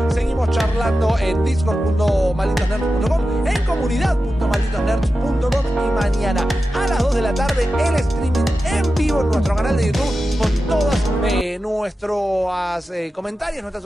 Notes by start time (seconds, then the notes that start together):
Already playing: D#2 D#3 G3 A#3 D#4 G4 A#4
0.11 kick
0.36 D#2
0.48 A#3 D#4 G4 A#4
0.60 finger snap, kick
0.85 D#2 A#3 D#4 G4 C#5
1.10 kick
1.21 A#3 D#4 G4 A#4
1.34 D#2
1.71 A#3 D#4 G4 C#5
1.83 D#2
2.08 G#3 B3 D#4 G#4 B4, kick
2.32 G#1
2.44 B3 D#4 G#4 B4
2.57 finger snap, kick
2.81 G#1 B3 D#4 G#4 B4
3.06 kick
3.18 B3 D#4 G#4 A#4
3.31 G#1
3.55 finger snap, kick
3.67 B3 D#4 G#4 B4
3.80 G#1
4.04 C#3 E3 A#3 C#4 E4 A#4, kick
4.29 A#1
4.41 A#3 C#4 E4 A#4
4.54 finger snap, kick
4.78 A#1 A#3 C#4 E4 C#5
5.03 kick
5.15 A#3 C#4 E4 A#4
5.28 A#1
5.52 finger snap, kick
5.64 A#3 C#4 E4 A#4
5.76 F#1 C#3 F#3 A#3 C#4 F#4 A#4
6.01 kick, closed hi-hat
6.14 closed hi-hat
6.26 F#1
6.38 A#3 C#4 F#4 A#4, closed hi-hat
6.50 finger snap, kick, closed hi-hat
6.63 closed hi-hat
6.75 F#1 A#3 C#4 F#4 A#4
6.87 closed hi-hat
7.00 kick, closed hi-hat
7.12 A#3 C#4 F#4 A#4, closed hi-hat
7.24 F#1
7.36 closed hi-hat
7.49 finger snap, kick, closed hi-hat
7.61 A#3 C#4 F#4 A#4, closed hi-hat
7.73 D#2 D#3 G3 A#3 D#4 G4 A#4
7.86 closed hi-hat
7.98 kick, closed hi-hat
8.10 closed hi-hat
8.22 D#2
8.35 A#3 D#4 G4 C#5, closed hi-hat
8.47 finger snap, kick, closed hi-hat
8.59 closed hi-hat
8.71 D#2 A#3 D#4 G4 A#4
8.84 closed hi-hat
8.96 kick, closed hi-hat, high tom
9.08 A#3 D#4 G4 A#4, closed hi-hat
9.21 D#2
9.33 closed hi-hat, mid tom
9.46 kick, closed hi-hat
9.57 A#3 D#4 G4 C#5, closed hi-hat
9.70 D#2, floor tom
9.82 closed hi-hat, floor tom
9.94 D#3 G#3 B3 D#4 G#4 B4, kick, snare, closed hi-hat, crash, riser
10.07 closed hi-hat
10.19 G#1
10.32 closed hi-hat
10.44 kick, snare, closed hi-hat
10.56 closed hi-hat
10.68 G#1 B3 D#4 G#4 B4
10.81 closed hi-hat
10.93 kick, snare, closed hi-hat
11.05 B3 D#4 G#4 A#4, closed hi-hat
11.18 G#1
11.30 closed hi-hat